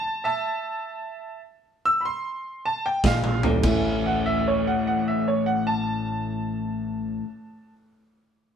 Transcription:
0.00 0.23 A5 loud
0.24 1.40 E5 medium
0.24 1.41 A5 medium
1.85 2.04 E6 loud
2.01 2.08 B5 medium
2.05 2.63 C6 medium
2.65 2.84 A5 medium
2.86 3.04 G5 medium
3.04 3.60 A#1 medium
3.04 3.40 A#2 medium
3.04 3.40 F3 loud
3.04 3.44 F5 medium
3.04 kick medium
3.04 snare medium
3.24 mid tom medium
3.43 3.62 A#2 medium
3.43 3.62 E3 medium
3.43 3.62 G3 medium
3.43 3.62 A3 medium
3.43 3.62 C#4 medium
3.43 3.62 E4 medium
3.43 3.62 A4 medium
3.43 floor tom medium
3.63 7.20 A1 medium
3.63 7.22 A2 medium
3.63 7.23 A2 medium
3.63 7.24 E3 medium
3.63 7.23 A3 medium
3.63 7.26 A3 medium
3.63 7.24 C#4 medium
3.63 7.25 E4 medium
3.63 7.26 E5 medium
3.63 kick medium
3.63 crash medium
3.67 7.27 C#4 loud
4.06 4.24 F#5 medium
4.26 4.44 E5 medium
4.48 4.65 C#5 medium
4.67 4.85 F#5 medium
4.87 5.05 F#5 medium
5.08 5.25 E5 medium
5.28 5.45 C#5 medium
5.46 5.64 F#5 medium
5.67 7.71 A5 medium

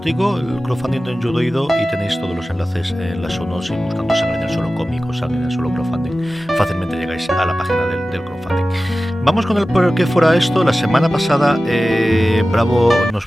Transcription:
0.08 1.29 B2 soft
0.50 1.25 C#4 soft
0.88 1.24 F#3 soft
1.29 2.49 E3 soft
1.69 2.44 E4 soft
1.69 2.45 E5 medium
2.09 2.44 B3 soft
2.49 3.68 F#2 medium
2.90 3.64 A#3 soft
3.29 3.64 F#3 soft
3.68 4.83 A2 medium
3.68 4.48 E3 soft
3.68 4.09 C#4 soft
3.68 4.84 E4 soft
3.68 4.85 A4 soft
4.10 4.84 C#4 soft
4.10 4.85 E5 medium
4.49 4.89 E3 soft
4.88 6.08 B2 medium
5.30 6.04 B3 soft
5.68 6.03 F#3 soft
6.09 7.28 E3 soft
6.49 7.23 E4 soft
6.49 7.24 D5 medium
6.89 7.23 B3 soft
7.29 8.47 F#2 medium
7.29 8.46 F#4 soft
7.29 7.69 C#5 medium
7.69 8.44 B3 soft
7.69 8.45 B4 medium
8.09 8.43 F#3 soft
8.48 9.69 F#2 soft
8.48 9.66 C#4 soft
8.48 9.36 A#4 medium
8.89 9.65 A#3 soft
9.28 9.64 F#3 soft
9.69 10.90 B2 medium
9.69 10.89 D3 medium
9.69 10.49 F#3 medium
9.69 10.99 D4 medium
9.69 12.09 B4 medium
9.89 10.29 D4 soft
10.09 10.68 F#4 soft
10.30 10.85 D4 soft
10.49 10.90 F#3 soft
10.49 10.85 C#4 soft
10.69 10.90 F#4 soft
10.89 12.10 E3 medium
10.89 11.30 G3 medium
10.89 12.09 G3 medium
10.89 12.09 E4 soft
11.11 11.30 G4 medium
11.31 12.19 G3 soft
11.31 12.11 B3 soft
11.31 12.19 E4 soft
11.31 11.49 G4 medium
11.51 11.90 G4 soft
11.71 12.06 E4 soft
11.91 12.06 G4 medium
12.10 13.10 F#2 medium
12.10 13.10 C#3 medium
12.10 13.10 F#3 medium
12.10 12.89 A#3 medium
12.10 13.10 F#4 medium
12.10 13.10 A#4 medium
12.31 12.49 A#4 soft
12.50 12.69 A#4 soft
12.70 13.08 A#4 medium
12.90 13.10 A#3 soft
12.90 13.10 D5 medium

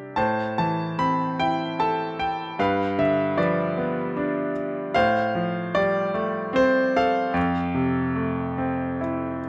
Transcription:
0.00 0.13 C3 medium
0.00 0.18 G3 soft
0.00 0.13 C4 soft
0.00 0.14 D4 soft
0.00 0.15 G4 soft
0.16 2.55 A2 soft
0.16 1.36 C5 soft
0.16 0.55 A5 medium
0.58 2.16 E3 soft
0.58 1.00 A5 medium
0.99 2.55 C4 soft
0.99 1.41 B5 medium
1.40 2.56 E4 soft
1.40 1.77 G5 medium
1.80 2.57 A4 soft
1.80 2.17 A5 medium
2.19 2.60 G5 medium
2.59 4.91 G2 medium
2.59 3.37 B4 soft
2.59 3.00 F5 medium
2.98 4.52 D3 soft
2.98 3.39 E5 medium
3.37 4.91 F3 soft
3.37 4.53 B4 soft
3.37 4.52 D5 medium
3.77 4.92 B3 soft
4.17 4.93 D4 soft
4.94 7.32 A2 medium
4.94 6.11 C5 medium
4.94 5.77 F5 medium
5.35 6.92 F3 soft
5.75 7.32 G3 soft
5.75 6.58 D5 medium
6.14 7.32 A3 soft
6.53 7.33 C4 medium
6.53 6.97 C5 medium
6.96 8.98 A4 medium
6.96 8.98 F5 medium
7.34 9.48 F2 medium
7.74 9.39 C3 soft
8.16 9.48 A3 soft
8.58 9.48 C4 soft
9.01 9.48 E4 soft

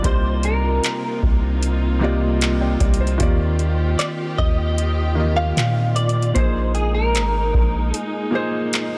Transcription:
0.00 1.25 C3 medium
0.00 3.17 C3 medium
0.00 1.26 G3 medium
0.00 1.26 A#3 medium
0.00 3.17 A#3 medium
0.00 6.32 C4 medium
0.00 6.32 F4 medium
0.04 0.80 C2 loud
0.04 3.17 D#4 medium
0.04 1.26 D#4 medium
0.04 1.27 F4 medium
0.04 0.45 C5 loud
0.04 1.27 D5 medium
0.04 kick loud
0.04 closed hi-hat medium
0.43 1.19 A#4 medium
0.43 closed hi-hat medium
0.84 clap loud
0.84 closed hi-hat medium
1.23 2.77 C2 loud
1.23 kick medium
1.63 closed hi-hat medium
1.99 2.92 C3 medium
1.99 2.93 G3 medium
1.99 2.93 A#3 medium
1.99 2.93 D#4 medium
2.03 2.94 F4 medium
2.03 2.42 D5 loud
2.41 clap loud
2.41 closed hi-hat medium
2.61 2.79 D5 medium
2.61 2.80 G5 medium
2.80 3.18 C2 loud
2.80 3.00 G4 medium
2.80 2.99 D5 medium
2.80 kick medium
2.80 closed hi-hat medium
2.94 closed hi-hat medium
3.01 3.20 G4 medium
3.01 3.38 C5 medium
3.07 closed hi-hat soft
3.18 3.96 D#2 loud
3.18 4.41 D#3 medium
3.18 6.33 D#3 medium
3.18 4.42 A#3 medium
3.18 4.42 F4 medium
3.18 6.33 G4 medium
3.18 4.43 G4 medium
3.18 kick loud
3.18 closed hi-hat medium
3.23 4.43 D5 loud
3.59 closed hi-hat medium
3.99 4.10 D5 loud
3.99 clap loud
3.99 closed hi-hat medium
4.38 5.53 D#2 loud
4.38 5.33 D#5 loud
4.38 kick medium
4.78 closed hi-hat medium
5.15 6.08 D#3 medium
5.15 6.08 A#3 medium
5.15 6.09 F4 medium
5.15 6.09 G4 medium
5.20 6.10 D#5 medium
5.37 5.95 F5 loud
5.57 6.33 A#2 loud
5.57 clap loud
5.57 closed hi-hat medium
5.96 6.37 D5 loud
5.96 closed hi-hat medium
6.09 closed hi-hat medium
6.22 closed hi-hat soft
6.34 7.17 A#1 loud
6.34 7.57 A#2 medium
6.34 8.97 G#3 medium
6.34 7.57 A#3 medium
6.34 8.97 A#3 medium
6.34 8.97 D#4 medium
6.34 7.58 D#4 medium
6.34 7.59 G#4 medium
6.34 6.74 C5 medium
6.34 kick loud
6.34 closed hi-hat medium
6.38 7.59 C5 medium
6.75 6.94 G#4 medium
6.75 closed hi-hat medium
6.95 7.98 A#4 medium
7.15 7.52 G#1 loud
7.15 clap loud
7.15 closed hi-hat medium
7.54 7.92 A#1 loud
7.54 kick medium
7.94 8.49 G#4 medium
7.94 closed hi-hat medium
8.31 8.97 A#2 medium
8.31 8.97 A#3 medium
8.31 8.97 D#4 medium
8.31 8.97 G#4 medium
8.35 8.97 C5 loud
8.73 clap loud
8.73 closed hi-hat medium

